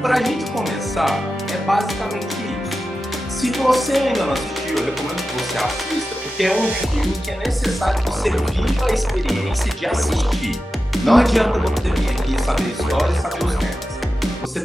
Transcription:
0.00 0.24 F2 medium
0.00 0.18 D3 medium
0.00 0.24 F3 medium
0.00 0.22 C4 medium
0.00 0.18 D4 medium
0.00 0.22 G#4 medium
0.00 0.24 C5 medium
0.16 closed hi-hat medium
0.26 1.89 G2 medium
0.26 1.89 D3 medium
0.26 1.00 G3 medium
0.26 1.89 A#3 medium
0.26 1.89 G4 medium
0.26 1.00 G4 medium
0.26 1.89 D5 medium
0.26 snare soft
0.26 closed hi-hat medium
0.26 riser medium
0.46 closed hi-hat soft
0.57 closed hi-hat soft
0.67 snare soft
0.67 closed hi-hat medium
1.08 1.83 G3 medium
1.08 1.83 G4 medium
1.08 snare medium
1.08 closed hi-hat medium
1.39 closed hi-hat soft
1.49 snare medium
1.49 closed hi-hat medium
1.81 closed hi-hat medium
1.90 3.53 F2 medium
1.90 3.53 F3 medium
1.90 2.65 G3 medium
1.90 5.16 C4 medium
1.90 3.53 F4 medium
1.90 2.65 G4 medium
1.90 3.53 C5 medium
1.90 snare medium
1.90 closed hi-hat medium
2.11 closed hi-hat soft
2.22 closed hi-hat soft
2.31 snare medium
2.31 closed hi-hat medium
2.72 3.47 G3 medium
2.72 3.47 G4 medium
2.72 snare medium
2.72 closed hi-hat medium
3.04 closed hi-hat soft
3.13 snare medium
3.13 closed hi-hat medium
3.45 closed hi-hat soft
3.55 5.17 G#2 medium
3.55 5.17 D#3 medium
3.55 3.94 G3 medium
3.55 5.99 D#4 medium
3.55 3.94 G4 medium
3.55 5.17 D#5 medium
3.55 snare medium
3.55 closed hi-hat medium
3.75 snare medium
3.75 closed hi-hat medium
3.86 closed hi-hat medium
3.95 4.35 G3 medium
3.95 4.35 G4 medium
3.95 snare medium
3.95 closed hi-hat medium
4.16 snare medium
4.37 4.76 G3 medium
4.37 4.76 G4 medium
4.37 snare medium
4.37 closed hi-hat medium
4.57 snare medium
4.68 closed hi-hat medium
4.78 5.17 G3 medium
4.78 5.17 G4 loud
4.78 snare medium
4.78 closed hi-hat medium
4.98 snare medium
5.09 closed hi-hat medium
5.19 6.00 F2 medium
5.19 6.00 F3 medium
5.19 5.38 G3 medium
5.19 6.00 C4 medium
5.19 5.38 G4 medium
5.19 6.00 C5 medium
5.19 snare medium
5.19 closed hi-hat medium
5.30 snare medium
5.39 5.58 G3 medium
5.39 5.59 G4 medium
5.39 snare medium
5.39 closed hi-hat medium
5.50 snare medium
5.50 closed hi-hat medium
5.60 5.79 G3 medium
5.60 5.79 G4 medium
5.60 snare loud
5.60 closed hi-hat medium
5.71 snare medium
5.80 6.00 G3 medium
5.80 6.00 G4 medium
5.80 snare loud
5.92 snare medium
6.01 6.20 G3 medium
6.01 6.20 G4 medium
6.01 reverse cymbal medium
6.22 6.41 G3 medium
6.22 6.41 G4 medium
6.42 6.61 G3 medium
6.42 6.61 G4 medium
6.63 6.82 G3 medium
6.63 6.82 G4 medium
6.83 7.02 G1 loud
6.83 14.45 G4 medium
6.83 14.45 A#4 medium
6.83 14.45 D5 medium
6.83 kick loud
6.83 closed hi-hat medium
6.83 crash loud
6.83 sub drop medium
7.04 snare medium
7.04 closed hi-hat medium
7.15 closed hi-hat medium
7.25 closed hi-hat medium
7.45 finger snap medium
7.45 kick loud
7.66 snare loud
7.66 closed hi-hat medium
7.86 8.05 A#1 loud
7.97 closed hi-hat medium
8.07 8.26 G#1 loud
8.07 closed hi-hat medium
8.27 8.46 D2 loud
8.38 closed hi-hat medium
8.48 8.57 D2 medium
8.48 kick loud
8.48 closed hi-hat medium
8.59 8.67 D2 loud
8.68 8.87 G1 loud
8.68 snare medium
8.68 closed hi-hat medium
8.79 closed hi-hat medium
8.89 9.28 F1 medium
8.89 closed hi-hat medium
9.09 finger snap medium
9.30 9.49 G2 loud
9.30 snare loud
9.30 closed hi-hat medium
9.51 9.70 A#1 loud
9.61 finger snap medium
9.61 closed hi-hat medium
9.71 finger snap medium
9.71 closed hi-hat medium
9.92 10.11 D2 loud
10.02 closed hi-hat medium
10.12 10.31 G1 loud
10.12 kick loud
10.12 closed hi-hat medium
10.33 snare medium
10.33 closed hi-hat medium
10.44 closed hi-hat medium
10.53 closed hi-hat medium
10.74 finger snap medium
10.74 kick loud
10.94 snare loud
10.94 closed hi-hat medium
11.15 11.34 A#1 loud
11.26 closed hi-hat medium
11.35 11.55 G#1 loud
11.35 closed hi-hat medium
11.56 11.75 D2 medium
11.67 closed hi-hat medium
11.77 11.86 D2 loud
11.77 kick loud
11.77 closed hi-hat medium
11.87 11.96 D2 loud
11.97 12.16 G1 loud
11.97 snare medium
11.97 closed hi-hat medium
12.08 closed hi-hat medium
12.18 12.57 F1 loud
12.18 closed hi-hat medium
12.38 finger snap medium
12.59 snare loud
12.59 closed hi-hat medium
12.79 12.98 D2 loud
12.90 finger snap soft
12.90 closed hi-hat medium
13.00 13.19 D2 loud
13.00 finger snap medium
13.00 closed hi-hat medium
13.31 closed hi-hat medium
13.31 zap medium
13.41 13.60 C2 loud
13.41 14.45 C4 medium
13.41 14.45 D#5 medium
13.41 kick loud
13.41 closed hi-hat medium
13.61 snare medium
13.61 closed hi-hat medium
13.72 closed hi-hat medium
13.82 closed hi-hat medium
14.03 finger snap medium
14.03 kick loud
14.23 snare loud
14.23 closed hi-hat medium

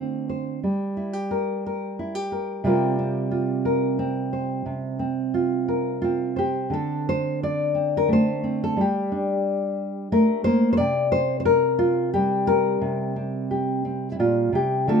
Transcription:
0.00 0.61 D3 medium
0.00 0.58 A3 soft
0.00 0.63 C4 soft
0.00 0.58 F4 soft
0.00 0.28 C5 medium
0.29 0.59 C5 medium
0.63 2.64 G3 medium
0.97 1.13 E4 soft
1.13 1.97 G4 soft
1.31 1.66 A#4 medium
1.66 2.32 A#4 medium
1.99 2.15 E4 soft
2.15 2.64 G4 soft
2.32 2.66 A#4 soft
2.64 4.62 C3 medium
2.64 6.73 G3 medium
2.64 2.98 C4 soft
2.64 3.31 F4 medium
2.64 3.65 A#4 medium
2.99 3.98 C4 soft
3.31 5.34 F4 medium
3.65 4.32 A#4 medium
3.99 4.98 C4 soft
4.33 5.68 C5 soft
4.66 6.68 C3 medium
4.99 6.02 C4 soft
5.34 6.00 F4 medium
5.68 6.36 A#4 soft
6.02 7.73 C4 soft
6.02 6.37 F4 medium
6.36 6.73 G4 medium
6.36 6.67 C5 soft
6.70 8.77 D3 medium
6.70 7.07 A4 medium
7.09 7.42 C5 medium
7.43 7.94 D5 medium
7.75 8.42 C4 soft
7.97 8.12 A#4 medium
8.08 8.73 A3 medium
8.13 8.62 C5 medium
8.44 8.78 C4 soft
8.64 8.79 A4 medium
8.77 10.12 G3 medium
8.81 10.48 G4 medium
9.12 10.76 D4 soft
10.12 10.46 A3 medium
10.12 10.44 A#4 medium
10.44 10.80 A#3 medium
10.44 10.71 C5 medium
10.73 10.77 C5 medium
10.77 12.79 C3 medium
10.77 11.11 D5 loud
11.12 11.39 C5 loud
11.40 11.45 C5 medium
11.45 12.46 A#4 medium
11.79 12.13 F4 medium
12.14 14.88 G3 medium
12.14 13.16 G4 medium
12.47 14.82 A#4 loud
12.81 14.19 C3 medium
13.16 13.84 C4 soft
13.51 14.11 G4 soft
13.85 14.88 C4 soft
14.12 14.19 E4 medium
14.19 14.52 A#2 medium
14.19 14.54 F4 medium
14.52 14.88 C3 medium
14.52 14.90 G4 medium
14.87 15.00 D3 medium
14.87 15.00 A3 soft
14.87 15.00 C4 soft
14.87 15.00 F4 soft
14.87 15.00 A4 medium

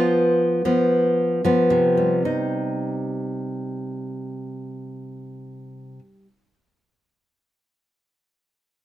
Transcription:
0.00 0.64 F3 soft
0.00 0.64 B3 soft
0.00 0.61 F4 medium
0.65 1.43 F3 soft
0.65 1.44 B3 soft
1.45 2.22 F3 soft
1.45 2.22 B3 soft
1.70 5.99 C3 soft
1.97 6.26 G3 soft
2.25 6.54 D#4 soft

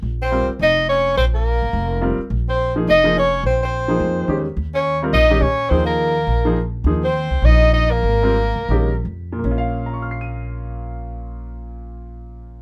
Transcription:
0.02 0.45 A#1 medium
0.22 0.48 C4 medium
0.22 0.49 C5 medium
0.31 0.47 G3 medium
0.31 0.47 C4 soft
0.31 0.47 F4 soft
0.31 0.48 A#4 medium
0.48 muted upright bass stroke soft
0.59 1.14 F1 medium
0.59 0.88 D#4 medium
0.59 0.88 D#5 medium
0.89 1.16 C#4 medium
0.89 1.15 C#5 medium
1.17 1.59 A#1 medium
1.17 1.25 C4 medium
1.17 1.25 C5 medium
1.34 2.16 A#3 medium
1.34 2.15 A#4 medium
1.62 1.73 G#1 medium
1.73 2.16 F1 medium
2.01 2.17 G3 medium
2.01 2.17 C4 medium
2.01 2.17 F4 medium
2.01 2.18 A#4 medium
2.18 muted upright bass stroke soft
2.30 2.84 A#1 medium
2.49 2.75 C4 medium
2.49 2.75 C5 medium
2.76 2.86 F3 medium
2.76 2.86 A#3 medium
2.76 2.87 D#4 medium
2.76 2.87 G#4 medium
2.87 3.41 F1 medium
2.87 3.15 D#4 medium
2.87 3.15 D#5 loud
3.04 3.15 F3 medium
3.04 3.15 A#3 medium
3.04 3.15 D#4 medium
3.04 3.15 G#4 medium
3.17 3.43 C#4 medium
3.17 3.44 C#5 medium
3.43 3.98 A#1 medium
3.43 3.61 C4 medium
3.43 3.61 C5 medium
3.63 4.43 C4 medium
3.63 4.44 C5 medium
3.88 4.27 F3 medium
3.88 4.27 A#3 medium
3.88 4.27 D#4 medium
3.88 4.27 G#4 medium
4.00 4.27 F2 medium
4.28 4.55 E2 medium
4.28 4.44 D#3 medium
4.28 4.44 G#3 soft
4.28 4.44 C#4 medium
4.28 4.45 G4 medium
4.57 5.11 D#2 medium
4.74 5.01 C#4 medium
4.74 5.02 C#5 medium
5.02 5.13 G3 medium
5.02 5.13 C4 medium
5.02 5.14 F4 medium
5.02 5.14 A#4 medium
5.13 5.40 A#1 medium
5.13 5.42 D#4 medium
5.13 5.44 D#5 medium
5.30 5.41 D#3 medium
5.30 5.42 G#3 soft
5.30 5.42 C#4 medium
5.30 5.42 G4 medium
5.41 5.69 A#2 medium
5.41 5.71 C#4 medium
5.41 5.72 C#5 medium
5.69 6.25 D#2 medium
5.69 6.13 F3 medium
5.69 6.13 A#3 soft
5.69 5.84 C4 medium
5.69 6.13 D#4 soft
5.69 6.14 G#4 medium
5.69 5.86 C5 medium
5.85 6.68 A#3 medium
5.85 6.69 A#4 medium
6.27 6.82 A#1 medium
6.45 6.55 F3 medium
6.45 6.56 A#3 medium
6.45 6.56 D#4 medium
6.45 6.56 G#4 medium
6.84 7.27 D#2 medium
6.84 7.01 F3 medium
6.84 7.01 A#3 soft
6.84 7.01 D#4 medium
6.84 7.01 G#4 medium
7.04 7.46 C4 medium
7.04 7.47 C5 medium
7.30 7.42 C#2 medium
7.42 8.00 A#1 medium
7.42 7.72 D#4 medium
7.42 7.73 D#5 medium
7.73 7.94 D#4 medium
7.73 7.92 D#5 medium
7.90 9.07 A#3 medium
7.90 9.06 A#4 medium
8.03 8.52 G#1 medium
8.23 8.34 G3 medium
8.23 8.35 C4 medium
8.23 8.35 F4 soft
8.23 8.35 A#4 medium
8.56 8.68 C#2 medium
8.68 9.03 A#1 medium
8.68 8.89 D#3 soft
8.68 8.89 G#3 soft
8.68 8.89 C#4 soft
8.68 8.89 G4 medium
9.05 9.42 F2 medium
9.32 12.62 A#2 medium
9.39 12.62 A#3 medium
9.44 12.62 A#1 medium
9.44 12.62 C#4 medium
9.51 12.62 F4 medium
9.58 12.62 F5 medium
9.86 12.62 A#5 soft
9.94 12.62 C#6 soft
10.02 12.62 F6 soft
10.11 12.62 C7 soft
10.21 12.62 D#7 soft

